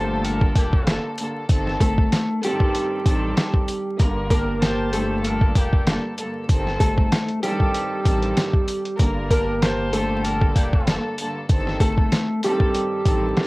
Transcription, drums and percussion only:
0.24 closed hi-hat medium
0.24 sleigh bells medium
0.41 kick medium
0.55 kick loud
0.55 closed hi-hat medium
0.55 sleigh bells medium
0.73 kick loud
0.87 snare loud
0.87 closed hi-hat medium
0.87 sleigh bells soft
1.18 closed hi-hat medium
1.18 sleigh bells medium
1.49 kick loud
1.49 closed hi-hat medium
1.49 sleigh bells medium
1.67 snare soft
1.80 kick loud
1.80 closed hi-hat medium
1.80 sleigh bells medium
1.98 kick medium
2.12 snare loud
2.12 closed hi-hat loud
2.12 sleigh bells medium
2.43 closed hi-hat medium
2.43 sleigh bells medium
2.60 kick medium
2.74 closed hi-hat medium
2.74 sleigh bells medium
3.06 kick loud
3.06 closed hi-hat medium
3.06 sleigh bells medium
3.37 snare loud
3.37 closed hi-hat medium
3.37 sleigh bells soft
3.54 kick loud
3.68 closed hi-hat medium
3.68 sleigh bells medium
3.99 kick loud
3.99 closed hi-hat medium
3.99 sleigh bells medium
4.30 kick loud
4.30 closed hi-hat medium
4.30 sleigh bells medium
4.62 snare loud
4.62 closed hi-hat medium
4.62 sleigh bells medium
4.93 closed hi-hat medium
4.93 sleigh bells medium
5.24 closed hi-hat medium
5.24 sleigh bells medium
5.41 kick loud
5.56 kick loud
5.56 closed hi-hat medium
5.56 sleigh bells medium
5.73 kick loud
5.87 snare loud
5.87 closed hi-hat medium
5.87 sleigh bells soft
6.18 closed hi-hat medium
6.18 sleigh bells medium
6.49 kick loud
6.49 closed hi-hat medium
6.49 sleigh bells medium
6.67 snare soft
6.80 kick loud
6.80 closed hi-hat medium
6.80 sleigh bells medium
6.98 kick medium
7.12 snare loud
7.12 closed hi-hat medium
7.12 sleigh bells medium
7.28 closed hi-hat medium
7.43 closed hi-hat medium
7.43 sleigh bells medium
7.60 kick medium
7.74 closed hi-hat loud
7.74 sleigh bells medium
8.05 kick loud
8.05 closed hi-hat medium
8.05 sleigh bells medium
8.23 closed hi-hat medium
8.37 snare loud
8.37 closed hi-hat medium
8.37 sleigh bells soft
8.54 kick loud
8.68 closed hi-hat medium
8.68 sleigh bells medium
8.85 closed hi-hat medium
8.99 kick loud
8.99 closed hi-hat medium
8.99 sleigh bells medium
9.30 kick loud
9.30 closed hi-hat medium
9.30 sleigh bells medium
9.62 snare loud
9.62 closed hi-hat medium
9.62 sleigh bells medium
9.93 closed hi-hat medium
9.93 sleigh bells medium
10.24 closed hi-hat medium
10.24 sleigh bells medium
10.41 kick loud
10.56 kick loud
10.56 closed hi-hat medium
10.56 sleigh bells medium
10.73 kick loud
10.87 snare loud
10.87 closed hi-hat medium
10.87 sleigh bells soft
11.18 closed hi-hat medium
11.18 sleigh bells medium
11.49 kick loud
11.49 closed hi-hat medium
11.49 sleigh bells medium
11.67 snare soft
11.80 kick loud
11.80 closed hi-hat medium
11.80 sleigh bells medium
11.98 kick medium
12.12 snare loud
12.12 closed hi-hat medium
12.12 sleigh bells medium
12.43 closed hi-hat medium
12.43 sleigh bells medium
12.60 kick medium
12.74 closed hi-hat medium
12.74 sleigh bells medium
13.06 kick loud
13.06 closed hi-hat medium
13.06 sleigh bells medium
13.37 snare loud
13.37 closed hi-hat medium
13.37 sleigh bells soft

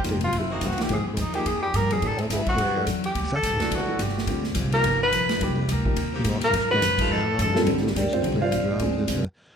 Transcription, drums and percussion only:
0.04 kick soft
0.04 hi-hat pedal medium
0.04 ride medium
0.21 ride medium
0.33 kick soft
0.33 ride medium
0.61 kick soft
0.61 hi-hat pedal medium
0.61 ride medium
0.71 snare soft
0.78 snare medium
0.78 ride medium
0.89 kick soft
0.89 ride medium
1.17 kick soft
1.17 hi-hat pedal medium
1.17 ride medium
1.34 ride medium
1.46 kick soft
1.46 ride medium
1.74 kick soft
1.74 hi-hat pedal medium
1.74 ride medium
1.90 ride medium
2.02 kick soft
2.02 ride medium
2.18 ride soft
2.30 kick soft
2.30 snare soft
2.30 hi-hat pedal medium
2.30 ride medium
2.46 kick medium
2.46 ride soft
2.58 kick soft
2.58 ride medium
2.87 kick soft
2.87 hi-hat pedal medium
2.87 ride medium
3.04 ride medium
3.15 kick soft
3.15 ride medium
3.43 kick soft
3.43 hi-hat pedal medium
3.43 ride medium
3.60 snare soft
3.60 ride soft
3.71 kick soft
3.71 ride medium
3.99 kick soft
3.99 hi-hat pedal medium
3.99 ride medium
4.09 snare soft
4.18 snare medium
4.27 kick soft
4.27 ride medium
4.44 snare soft
4.55 kick soft
4.55 hi-hat pedal medium
4.55 ride medium
4.72 ride soft
4.84 kick soft
4.84 ride medium
5.12 kick soft
5.12 hi-hat pedal medium
5.12 ride medium
5.29 snare medium
5.29 ride medium
5.41 kick soft
5.41 ride medium
5.69 kick soft
5.69 hi-hat pedal medium
5.69 ride medium
5.85 kick medium
5.96 kick soft
5.96 ride medium
6.24 kick soft
6.24 hi-hat pedal medium
6.24 ride medium
6.41 ride medium
6.53 kick soft
6.53 ride medium
6.82 kick soft
6.82 hi-hat pedal medium
6.82 ride medium
6.99 kick medium
6.99 ride medium
7.39 kick soft
7.39 hi-hat pedal medium
7.39 ride medium
7.55 snare medium
7.67 kick soft
7.67 ride medium
7.77 snare soft
7.87 snare soft
7.96 kick soft
7.96 hi-hat pedal medium
7.96 ride medium
8.13 ride soft
8.24 kick soft
8.24 ride medium
8.52 kick soft
8.52 hi-hat pedal soft
8.52 ride medium
8.79 kick soft
8.79 ride medium
9.08 kick soft
9.08 hi-hat pedal medium
9.08 ride medium

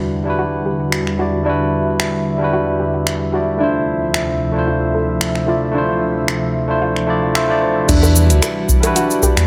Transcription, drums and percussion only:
0.92 finger snap medium
1.07 finger snap soft
2.00 finger snap medium
3.07 finger snap medium
4.14 finger snap medium
5.21 finger snap medium
5.35 finger snap soft
6.28 finger snap medium
6.96 finger snap soft
7.35 finger snap medium
7.89 kick loud
7.89 closed hi-hat medium
7.89 crash loud
7.89 cabasa soft
8.03 high bongo medium
8.03 cabasa soft
8.16 cabasa medium
8.30 closed hi-hat soft
8.30 cabasa soft
8.42 finger snap medium
8.42 closed hi-hat medium
8.42 high bongo medium
8.42 cabasa soft
8.69 kick loud
8.69 cabasa medium
8.83 closed hi-hat soft
8.83 high bongo medium
8.83 cabasa soft
8.96 closed hi-hat medium
8.96 cabasa soft
9.11 cabasa soft
9.23 kick medium
9.23 high bongo medium
9.23 cabasa medium
9.37 finger snap medium
9.37 closed hi-hat soft
9.37 cabasa soft

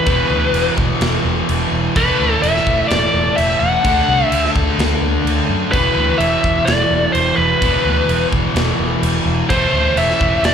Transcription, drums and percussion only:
0.07 kick loud
0.07 crash medium
0.54 crash medium
0.78 kick medium
1.01 snare loud
1.01 crash medium
1.49 crash medium
1.96 kick loud
1.96 crash medium
2.43 crash medium
2.56 snare soft
2.67 kick medium
2.90 snare loud
2.90 crash medium
3.38 crash medium
3.84 kick loud
3.84 crash medium
4.32 crash medium
4.45 snare soft
4.56 kick medium
4.79 snare loud
4.79 crash medium
5.27 crash medium
5.74 kick loud
5.74 crash medium
6.20 crash medium
6.44 kick medium
6.67 snare loud
6.67 crash medium
7.15 crash medium
7.62 kick loud
7.62 crash medium
8.09 crash medium
8.33 kick medium
8.56 snare loud
8.56 crash medium
9.03 crash medium
9.50 kick loud
9.50 crash medium
9.97 crash medium
10.10 snare soft
10.21 kick medium
10.44 snare loud
10.44 crash medium

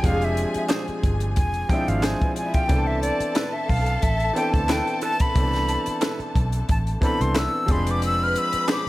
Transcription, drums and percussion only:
0.04 kick loud
0.04 closed hi-hat medium
0.22 closed hi-hat soft
0.37 closed hi-hat medium
0.54 closed hi-hat medium
0.69 snare loud
0.69 clap medium
0.69 closed hi-hat loud
0.88 closed hi-hat soft
1.04 kick medium
1.04 closed hi-hat medium
1.20 closed hi-hat soft
1.36 kick medium
1.36 closed hi-hat medium
1.54 closed hi-hat soft
1.69 kick medium
1.69 closed hi-hat medium
1.88 closed hi-hat soft
2.03 snare loud
2.03 clap loud
2.03 closed hi-hat loud
2.21 kick medium
2.21 closed hi-hat soft
2.36 closed hi-hat medium
2.54 kick loud
2.54 closed hi-hat medium
2.69 kick loud
2.69 closed hi-hat medium
3.03 closed hi-hat medium
3.20 closed hi-hat soft
3.35 snare loud
3.35 clap medium
3.35 closed hi-hat loud
3.69 kick medium
3.69 open hi-hat medium
3.86 closed hi-hat soft
4.02 kick medium
4.02 closed hi-hat medium
4.20 closed hi-hat soft
4.36 closed hi-hat medium
4.54 kick medium
4.54 closed hi-hat soft
4.69 snare loud
4.69 clap loud
4.69 closed hi-hat loud
4.87 closed hi-hat soft
5.01 closed hi-hat medium
5.20 kick loud
5.20 closed hi-hat medium
5.35 kick loud
5.35 closed hi-hat medium
5.53 snare soft
5.53 closed hi-hat soft
5.68 closed hi-hat medium
5.86 closed hi-hat medium
6.01 snare loud
6.01 clap medium
6.01 closed hi-hat loud
6.20 closed hi-hat soft
6.35 kick medium
6.35 closed hi-hat medium
6.52 closed hi-hat medium
6.69 kick medium
6.69 closed hi-hat medium
6.87 closed hi-hat soft
7.02 kick medium
7.02 closed hi-hat medium
7.21 closed hi-hat soft
7.35 snare loud
7.35 clap loud
7.35 closed hi-hat loud
7.68 kick loud
7.68 closed hi-hat medium
7.87 closed hi-hat medium
8.02 closed hi-hat medium
8.36 closed hi-hat medium
8.53 closed hi-hat medium
8.68 snare loud
8.68 clap medium
8.68 closed hi-hat loud

